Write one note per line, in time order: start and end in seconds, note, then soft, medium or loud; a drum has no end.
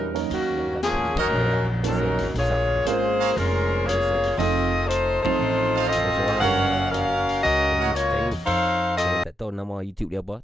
0.00 0.27 E2 medium
0.00 0.16 F#3 medium
0.00 0.11 G3 medium
0.00 0.11 B3 soft
0.00 0.16 C#4 medium
0.00 0.11 D4 soft
0.00 0.16 D#4 medium
0.00 0.12 E4 soft
0.00 0.16 A#4 medium
0.00 0.12 B4 medium
0.14 0.59 F#3 medium
0.14 0.59 A#3 soft
0.14 0.59 C#4 soft
0.14 0.59 D#4 medium
0.14 0.59 A#4 medium
0.14 open hi-hat soft
0.30 1.28 D#2 medium
0.30 0.79 D#3 medium
0.30 0.80 A#3 medium
0.30 0.79 C#4 medium
0.30 0.79 F#4 medium
0.30 open hi-hat soft
0.83 1.15 F3 medium
0.83 1.16 A#3 medium
0.83 1.16 C#4 medium
0.83 1.15 G#4 medium
0.83 snare soft
0.83 closed hi-hat medium
1.17 1.69 F#3 medium
1.17 1.69 C#4 medium
1.17 1.69 D#4 medium
1.17 1.28 F#4 medium
1.17 1.28 A#4 medium
1.17 1.69 A#4 loud
1.17 1.28 C#5 medium
1.17 1.28 D#5 loud
1.17 kick medium
1.17 ride medium
1.33 2.15 A#1 medium
1.83 2.35 F#3 medium
1.83 2.33 F#3 medium
1.83 2.35 A#3 soft
1.83 2.35 C#4 soft
1.83 2.32 C#4 medium
1.83 2.35 D#4 soft
1.83 2.33 D#4 medium
1.83 2.36 A#4 medium
1.83 2.33 A#4 medium
1.83 closed hi-hat medium
2.19 2.34 G#1 medium
2.19 open hi-hat soft
2.34 2.82 A#1 medium
2.34 2.85 A#3 medium
2.34 2.86 G#4 medium
2.34 2.88 C#5 medium
2.34 open hi-hat soft
2.38 2.85 F4 medium
2.85 3.33 G#1 medium
2.85 3.66 G#3 medium
2.85 3.37 A#3 medium
2.85 3.65 A#3 medium
2.85 3.66 C#4 soft
2.85 3.35 F4 medium
2.85 3.66 F4 medium
2.85 3.37 G#4 medium
2.85 3.66 A#4 medium
2.85 3.38 C5 medium
2.85 closed hi-hat medium
3.20 3.31 G#4 medium
3.20 3.31 A#4 medium
3.20 3.31 C#5 medium
3.20 3.31 F5 medium
3.20 open hi-hat soft
3.36 4.35 F1 medium
3.36 3.88 G#3 medium
3.36 3.88 C#4 medium
3.36 3.86 F4 medium
3.36 3.88 A#4 loud
3.36 open hi-hat soft
3.87 4.38 A#3 medium
3.87 4.37 F4 medium
3.87 4.38 G#4 medium
3.87 4.38 C#5 medium
3.87 closed hi-hat medium
4.24 open hi-hat soft
4.38 5.21 F1 medium
4.38 4.70 F3 medium
4.38 4.71 A3 medium
4.38 4.86 C4 medium
4.38 4.71 C4 medium
4.38 4.71 D#4 medium
4.38 4.86 F4 medium
4.38 4.86 A4 medium
4.38 4.71 A4 medium
4.38 4.86 D#5 medium
4.38 open hi-hat soft
4.87 5.21 A3 medium
4.87 5.22 D#4 medium
4.87 5.22 F4 medium
4.87 5.21 C5 medium
4.87 closed hi-hat medium
5.22 5.89 F3 medium
5.22 5.87 A3 medium
5.22 5.89 A3 medium
5.22 5.89 C4 medium
5.22 5.87 D#4 medium
5.22 5.89 D#4 medium
5.22 5.87 F4 medium
5.22 5.87 C5 medium
5.22 muted upright bass stroke soft
5.22 kick medium
5.22 ride medium
5.27 5.90 C5 medium
5.39 6.38 A1 medium
5.76 6.40 A4 medium
5.76 6.40 C5 medium
5.76 6.40 D#5 medium
5.76 6.40 F5 medium
5.88 6.41 C4 medium
5.88 6.42 F4 medium
5.88 6.41 A4 medium
5.88 6.41 D#5 medium
5.88 closed hi-hat medium
6.28 open hi-hat soft
6.40 7.40 F#1 medium
6.40 7.86 F#3 medium
6.40 7.87 A#3 medium
6.40 6.89 C#4 medium
6.40 7.87 C#4 soft
6.40 6.66 F#4 medium
6.40 6.89 A#4 medium
6.40 6.66 A#4 medium
6.40 6.66 C#5 medium
6.40 6.89 F5 medium
6.40 6.66 F5 medium
6.40 6.89 F#5 loud
6.40 open hi-hat soft
6.44 7.87 F#4 soft
6.44 7.87 A#4 medium
6.90 7.42 C#4 medium
6.90 7.41 F#4 medium
6.90 7.42 A#4 medium
6.90 7.43 F5 loud
6.94 closed hi-hat medium
7.29 open hi-hat soft
7.42 8.27 C#2 medium
7.42 7.91 C#4 medium
7.42 7.91 F#4 medium
7.42 7.91 A#4 medium
7.42 7.92 D#5 loud
7.42 open hi-hat soft
7.80 7.91 F#4 medium
7.80 7.91 A#4 medium
7.80 7.91 C#5 medium
7.80 7.91 F#5 medium
7.93 8.30 A#3 medium
7.93 8.29 F4 medium
7.93 8.29 F#4 medium
7.93 8.29 C#5 medium
7.93 closed hi-hat medium
8.31 8.46 E2 medium
8.31 open hi-hat soft
8.45 9.23 F2 medium
8.45 8.94 D#4 medium
8.45 8.93 A4 medium
8.45 8.94 C5 medium
8.45 8.94 F5 medium
8.45 open hi-hat soft
8.97 9.23 C4 medium
8.97 9.23 F4 medium
8.97 9.23 A4 medium
8.97 9.23 D#5 medium
8.97 closed hi-hat medium